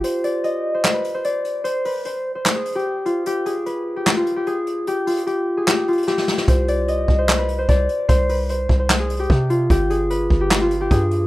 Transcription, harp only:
X:1
M:4/4
L:1/16
Q:1/4=149
K:Cm
V:1 name="Harp"
c2 d2 e3 c2 =B2 c d2 z2 | c2 =B2 c3 c2 A2 G3 F2 | G2 A2 =B3 G2 F2 G A2 z2 | G2 F2 G3 A G2 F2 G4 |
c2 d2 e3 c2 =B2 c d2 z2 | c2 =B2 c3 c2 A2 G3 F2 | G2 A2 =B3 G2 F2 G A2 z2 |]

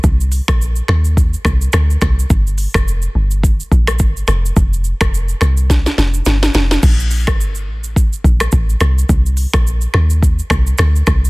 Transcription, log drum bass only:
X:1
M:4/4
L:1/16
Q:"Swing 16ths" 1/4=106
K:Gm
V:1 name="Log drum bass" clef=bass
C,,3 B,,,3 E,,4 C,,2 D,,2 C,,2 | G,,,3 F,,,3 G,,,4 B,,,2 G,,,2 F,,,2 | F,,,3 F,,,3 C,,4 F,,,2 G,,,2 F,,,2 | B,,,3 G,,,3 A,,,4 B,,,2 A,,,2 C,,2 |
C,,3 B,,,3 E,,4 C,,2 D,,2 C,,2 |]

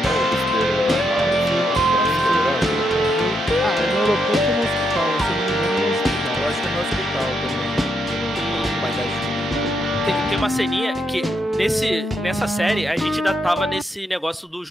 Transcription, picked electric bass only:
X:1
M:6/8
L:1/8
Q:3/8=70
K:Gmix
V:1 name="Picked electric bass" clef=bass
F,,, C,, F,,, F,,, F,,,2 | F,,, F,,, F,, D,, F,,, A,,, | G,,, D,, G,,, G,,, G,,,2 | G,,, G,,, G,, F,,, G,,, G,,, |
G,,, G,,, G,,, C,, G,,, G,,, | G,,, G,,, G,,, G,,, G,,, E,,, | F,,,2 F,,, A,,, G,,,2 | _A,,,2 A,,, A,,, A,,, ^F,,, |]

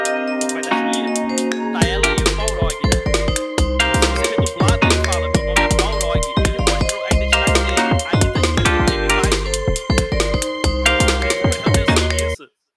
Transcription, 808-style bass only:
X:1
M:4/4
L:1/16
Q:"Swing 16ths" 1/4=136
K:Gm
V:1 name="808-style bass" clef=bass
z16 | G,,,3 G,,,4 D,,, z B,,, z G,,,3 z2 | C,,3 C,,3 z E,, z _G,, z E,,4- E,, | G,,,3 G,,,4 D,,, z B,,, z G,,,3 z2 |
C,,3 C,,3 z E,, z _G,, z E,,2 G,, _D,, B,,, | G,,,3 G,,,4 D,,, z B,,, z G,,,3 z2 | C,,3 C,,3 z E,, z _G,, z E,,4- E,, |]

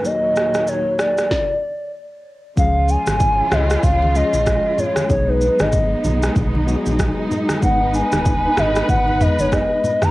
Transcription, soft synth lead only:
X:1
M:4/4
L:1/16
Q:"Swing 16ths" 1/4=95
K:Dbmix
V:1 name="Soft synth lead"
e4 d2 =d6 z4 | f2 a4 e2 f2 e4 d2 | d =B2 ^d4 z8 z | g2 a4 e2 g2 e d e3 b |]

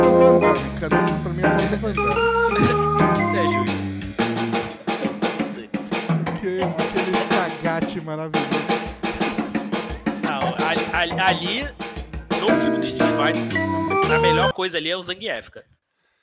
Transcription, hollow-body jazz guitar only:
X:1
M:4/4
L:1/8
Q:"Swing" 1/4=116
K:Fm
V:1 name="Hollow-body jazz guitar"
z3 [F,A,EG] z [F,A,EG] z2 | z3 [F,A,EG] z4 | z8 | z8 |
z8 | z8 | [B,^D=E] z [B,DE] z4 z |]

